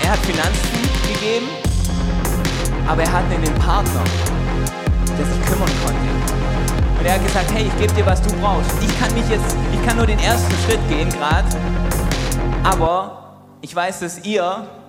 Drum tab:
CC |----------------|x---------------|----------------|----------------|
HH |x-x-x-o-x-x-----|--x---o---x---x-|--x---o---x---x-|--x---o---x---x-|
SD |oooooooooooo----|--------o-------|--------o-------|--------o-------|
BD |o---o---o-------|o---------------|---o------------|o---------------|

CC |----------------|----------------|----------------|----------------|
HH |--x---o---x---x-|--x---o---x---x-|--x---o---x---x-|--x---o---x---x-|
SD |--------o-------|--------o-------|--------o-------|--------o-------|
BD |---o------------|o---------------|---o------------|o---------------|